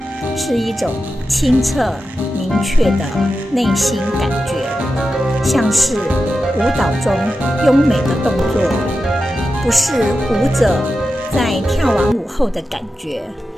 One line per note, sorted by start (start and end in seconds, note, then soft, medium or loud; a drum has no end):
0.00 0.42 D#2 medium
0.00 0.84 G5 medium
0.21 0.44 A#3 medium
0.21 0.45 D#4 medium
0.21 0.45 G4 medium
0.21 high conga medium
0.21 short guiro medium
0.39 short guiro medium
0.54 0.89 A#1 medium
0.54 high conga soft
0.54 long guiro medium
0.86 1.13 G2 medium
0.86 1.09 A#3 medium
0.86 1.10 D#4 medium
0.86 1.10 G4 medium
0.86 high conga medium
0.86 short guiro medium
1.03 short guiro medium
1.19 1.73 C2 medium
1.19 high conga soft
1.19 long guiro medium
1.51 1.75 C4 medium
1.51 1.75 D#4 medium
1.51 1.75 G4 medium
1.51 high conga medium
1.51 short guiro medium
1.68 short guiro medium
1.85 2.18 G2 medium
1.85 high conga soft
1.85 long guiro medium
2.17 2.44 D#2 medium
2.17 2.41 C4 medium
2.17 2.41 D#4 medium
2.17 2.41 G4 medium
2.17 high conga medium
2.17 short guiro medium
2.34 short guiro medium
2.50 2.63 F2 medium
2.50 2.61 G3 medium
2.50 2.61 C4 medium
2.50 2.61 F4 medium
2.50 2.61 F5 medium
2.50 2.61 G5 medium
2.50 2.61 C6 medium
2.50 high conga medium
2.50 long guiro medium
2.83 2.96 F2 medium
2.83 2.94 G3 medium
2.83 2.94 C4 medium
2.83 2.94 F4 medium
2.83 2.94 F5 medium
2.83 2.94 G5 medium
2.83 2.94 C6 medium
2.83 high conga medium
2.83 long guiro medium
3.14 3.28 F2 medium
3.14 3.26 G3 medium
3.14 3.25 C4 medium
3.14 3.26 F4 medium
3.14 3.26 F5 medium
3.14 3.26 G5 medium
3.14 3.26 C6 medium
3.14 high conga medium
3.14 long guiro medium
3.63 3.77 F2 medium
3.63 3.75 G3 medium
3.63 3.75 C4 medium
3.63 3.75 F4 medium
3.63 3.75 F5 medium
3.63 3.75 G5 medium
3.63 3.75 C6 medium
3.63 high conga medium
3.63 long guiro medium
3.81 4.07 F2 loud
3.81 3.88 G#4 medium
3.81 3.90 C5 medium
3.81 cowbell loud
3.81 high conga soft
3.81 long guiro medium
3.96 4.27 G#4 medium
3.96 4.28 C5 medium
4.13 4.40 C2 medium
4.13 4.37 C4 medium
4.13 4.37 F4 medium
4.13 4.37 G#4 medium
4.13 cowbell medium
4.13 high conga medium
4.13 short guiro medium
4.30 4.45 F5 medium
4.30 4.48 G#5 medium
4.30 short guiro medium
4.46 4.73 G#2 medium
4.46 4.62 C5 medium
4.46 4.62 G5 medium
4.46 cowbell medium
4.46 high conga soft
4.46 long guiro medium
4.62 4.78 C#5 medium
4.62 4.80 F5 medium
4.78 5.05 C2 medium
4.78 5.02 C4 medium
4.78 5.02 F4 medium
4.78 5.02 A#4 medium
4.78 4.94 C5 medium
4.78 4.95 D#5 medium
4.78 cowbell medium
4.78 high conga medium
4.78 low timbale medium
4.78 short guiro medium
4.95 5.11 A#4 medium
4.95 5.13 C#5 medium
4.95 short guiro medium
5.12 5.38 C2 loud
5.12 5.58 G4 medium
5.12 5.58 C5 medium
5.12 cowbell loud
5.12 high conga soft
5.12 long guiro medium
5.44 5.71 G2 medium
5.44 5.67 C4 medium
5.44 5.67 D#4 medium
5.44 5.68 G4 medium
5.44 cowbell medium
5.44 high conga medium
5.44 short guiro medium
5.61 5.75 G4 medium
5.61 5.77 A#4 medium
5.61 short guiro medium
5.77 6.04 D#2 medium
5.77 5.84 G4 medium
5.77 5.85 C5 medium
5.77 cowbell medium
5.77 high conga soft
5.77 long guiro medium
5.94 6.24 G#4 medium
5.94 6.24 C5 medium
6.10 6.36 G2 medium
6.10 6.33 C4 medium
6.10 6.33 D#4 medium
6.10 6.33 G4 medium
6.10 cowbell medium
6.10 high conga medium
6.10 low conga medium
6.10 low timbale medium
6.10 short guiro medium
6.26 6.42 C5 medium
6.26 6.42 D#5 medium
6.26 short guiro medium
6.42 6.69 F2 loud
6.42 6.51 C5 medium
6.42 6.50 F5 medium
6.42 cowbell loud
6.42 high conga soft
6.42 long guiro medium
6.59 6.90 F5 medium
6.59 6.89 G#5 loud
6.75 7.01 C2 medium
6.75 6.98 C4 medium
6.75 6.98 F4 medium
6.75 6.98 G#4 medium
6.75 cowbell medium
6.75 high conga medium
6.75 short guiro medium
6.91 7.07 G5 medium
6.91 7.09 A#5 loud
6.91 short guiro medium
7.07 7.34 G#2 medium
7.07 7.24 F5 medium
7.07 7.24 G#5 loud
7.07 cowbell medium
7.07 high conga soft
7.07 long guiro medium
7.26 7.33 D#5 medium
7.26 7.33 G5 medium
7.39 7.67 C2 medium
7.39 7.63 C4 medium
7.39 7.63 F4 medium
7.39 7.63 G#4 medium
7.39 7.56 C5 medium
7.39 7.56 F5 medium
7.39 cowbell medium
7.39 high conga medium
7.39 low timbale medium
7.39 short guiro medium
7.57 7.87 C5 medium
7.57 7.88 F5 loud
7.57 short guiro medium
7.73 7.99 C2 loud
7.73 cowbell loud
7.73 high conga medium
7.73 long guiro medium
7.84 high conga medium
7.90 8.05 C5 medium
7.90 8.05 D#5 medium
7.95 high conga loud
8.05 8.32 G2 medium
8.05 8.28 C4 medium
8.05 8.29 D#4 medium
8.05 8.28 G4 medium
8.05 8.51 G4 medium
8.05 8.52 C5 medium
8.05 cowbell medium
8.05 high conga loud
8.05 short guiro medium
8.17 low conga medium
8.23 short guiro medium
8.28 low conga medium
8.38 8.65 D#2 medium
8.38 cowbell medium
8.38 low conga loud
8.38 long guiro medium
8.50 low conga medium
8.55 8.85 C5 medium
8.55 8.85 D#5 loud
8.60 low conga medium
8.70 8.97 D#2 medium
8.70 8.93 C4 medium
8.70 8.94 D#4 medium
8.70 8.94 G4 medium
8.70 cowbell medium
8.70 low conga loud
8.70 low timbale medium
8.70 short guiro medium
8.82 low conga medium
8.87 9.03 D#5 medium
8.87 9.03 G5 medium
8.87 short guiro medium
8.92 low conga medium
9.03 9.30 F2 loud
9.03 9.19 F5 medium
9.03 9.20 G#5 loud
9.03 cowbell loud
9.03 high conga soft
9.03 long guiro medium
9.20 9.51 G5 medium
9.20 9.51 A#5 loud
9.35 9.62 C2 medium
9.35 9.59 C4 medium
9.35 9.59 F4 medium
9.35 9.59 G#4 medium
9.35 cowbell medium
9.35 high conga medium
9.35 short guiro medium
9.53 9.69 G#5 medium
9.53 9.69 C6 medium
9.53 short guiro medium
9.68 9.94 G#2 medium
9.68 9.76 F5 medium
9.68 9.76 A#5 loud
9.68 cowbell medium
9.68 high conga soft
9.68 long guiro medium
9.86 10.01 F5 medium
9.86 10.03 G#5 medium
10.01 10.28 C2 medium
10.01 10.24 C4 medium
10.01 10.25 F4 medium
10.01 10.25 G#4 medium
10.01 10.10 C5 medium
10.01 10.10 G5 loud
10.01 cowbell medium
10.01 high conga medium
10.01 low timbale medium
10.01 short guiro medium
10.18 10.50 D#5 medium
10.18 10.49 G5 loud
10.18 short guiro medium
10.34 10.60 C2 loud
10.34 cowbell loud
10.34 high conga soft
10.34 long guiro medium
10.53 10.60 C#5 medium
10.53 10.60 F5 medium
10.66 10.93 G2 medium
10.66 10.90 C4 medium
10.66 10.90 D#4 medium
10.66 10.90 G4 medium
10.66 11.29 C5 medium
10.66 11.29 D#5 medium
10.66 cowbell medium
10.66 high conga medium
10.66 short guiro medium
10.84 short guiro medium
10.99 11.25 D#2 medium
10.99 cowbell medium
10.99 high conga soft
10.99 long guiro medium
11.32 11.58 G2 medium
11.32 11.55 C4 medium
11.32 11.55 D#4 medium
11.32 11.56 G4 loud
11.32 cowbell medium
11.32 high conga medium
11.32 low conga medium
11.32 low timbale medium
11.32 short guiro medium
11.50 short guiro medium
11.64 11.91 F2 loud
11.64 11.73 G#4 medium
11.64 11.74 C5 medium
11.64 cowbell loud
11.64 high conga soft
11.64 long guiro medium
11.82 12.12 G#4 medium
11.82 12.12 C5 loud
11.98 12.12 C2 medium
11.98 12.12 C4 medium
11.98 12.12 F4 medium
11.98 12.12 G#4 medium
11.98 cowbell medium
11.98 high conga medium
11.98 short guiro medium